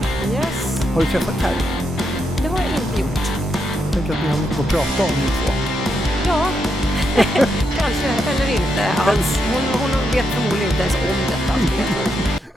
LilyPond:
<<
  \new Staff \with { instrumentName = "Distorted electric guitar" } { \clef bass \time 4/4 \key g \mixolydian \tempo 4 = 155 r1 | r1 | r1 | \key c \lydian <c g c'>2.~ <c g c'>8 <g, d g>8~ |
<g, d g>2.~ <g, d g>8 r8 | <d a d'>1 | <d a d'>1 | <c g c'>2.~ <c g c'>8 <g, d g>8 | }
  \new Staff \with { instrumentName = "Distorted electric guitar" } { \clef bass \time 4/4 \key g \mixolydian <c g c'>8 <c g>8 <c g c'>8 <c g>8 <c g>8 <c g c'>8 <c g>8 <f, c f>8 | <f, c f>8 <f, c>8 <f, c f>8 <f, c>8 <f, c>8 <f, c f>8 <f, c>8 <f, c>8 | <g, d g>8 <g, d>8 <g, d g>8 <g, d>8 <g, d>8 <g, d g>8 <g, d>8 <g, d>8 | \key c \lydian <c g c'>2~ <c g c'>8 <c g c'>8 <c g c'>8 <g, d g>8~ |
<g, d g>2 <g, d g>8 <g, d g>4 r8 | <d a d'>2~ <d a d'>8 <d a d'>8 <d a d'>4 | <d a d'>2~ <d a d'>8 <d a d'>8 <d a d'>4 | <c g c'>2~ <c g c'>8 <c g c'>8 <c g c'>8 <g, d g>8 | }
  \new Staff \with { instrumentName = "Overdriven electric guitar" } { \clef bass \time 4/4 \key g \mixolydian <c g c'>8 <c g>8 <c g c'>8 <c g>8 <c g>8 <c g c'>8 <c g>8 <f, c f>8 | <f, c f>8 <f, c>8 <f, c f>8 <f, c>8 <f, c>8 <f, c f>8 <f, c>8 <f, c>8 | <g, d g>8 <g, d>8 <g, d g>8 <g, d>8 <g, d>8 <g, d g>8 <g, d>8 <g, d>8 | \key c \lydian <c g c' e'>2.~ <c g c' e'>8 <g, d g b d'>8~ |
<g, d g b d'>2.~ <g, d g b d'>8 r8 | <d fis a d'>1 | <d fis a d'>1 | <c g c' e'>2.~ <c g c' e'>8 <g, d g b d'>8 | }
  \new Staff \with { instrumentName = "Picked electric bass" } { \clef bass \time 4/4 \key g \mixolydian c,8 c,8 c,8 c,8 c8 g,8 g,8 f,,8 | f,,8 f,,8 f,,8 f,,8 f,,8 f,,8 a,,8 a,,8 | g,,8 g,,8 g,,8 g,,8 g,8 d,8 g,,8 b,,8 | \key c \lydian c,4 c,8 c,8 c8 c8 fis,,8 g,,8 |
g,,4 g,,8 g,,8 g,8 g,8 g,,8 des,8 | d,4 d,8 d,8 d8 d8 d,8 d,8 | d,4 d,8 d,8 d8 d8 d,8 d,8 | c,4 c,8 c,8 c8 c8 a,,8 g,,8 | }
  \new DrumStaff \with { instrumentName = "Drums" } \drummode { \time 4/4 <hho bd>8 hho8 <hho sn>8 hho8 <hho bd>8 <hho bd>8 <hho sn>8 <hho bd>8 | <hho bd>8 hho8 <hho sn>8 hho8 <hho bd>8 <hho bd>8 <hho sn>8 <hho bd>8 | <hho bd>8 hho8 <hho sn>8 hho8 <bd sn>4 sn8 sn8 | <cymc bd>8 cymc8 <cymc sn>8 <cymc bd>8 <cymc bd>8 cymc8 <cymc sn>8 <cymc bd>8 |
<cymc bd>8 cymc8 <cymc sn>8 <cymc bd>8 <cymc bd>8 cymc8 <cymc sn>8 <cymc bd>8 | <cymc bd>8 cymc8 <cymc sn>8 <cymc bd>8 <cymc bd>8 cymc8 <cymc sn>8 <cymc bd>8 | <cymc bd>8 cymc8 <cymc sn>8 <cymc bd>8 <cymc bd>8 cymc8 <cymc sn>8 <cymc bd>8 | <cymc bd>8 cymc8 <cymc sn>8 <cymc bd>8 <cymc bd>8 cymc8 <cymc sn>8 <cymc bd>8 | }
>>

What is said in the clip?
Yes, Har du träffat Kylie? det har jag inte gjort. Tänk att ni har mycket att prata om ni två. Ja, kanske eller inte alls. Hon, hon vet förmodligen inte ens om detta skulle jag tro.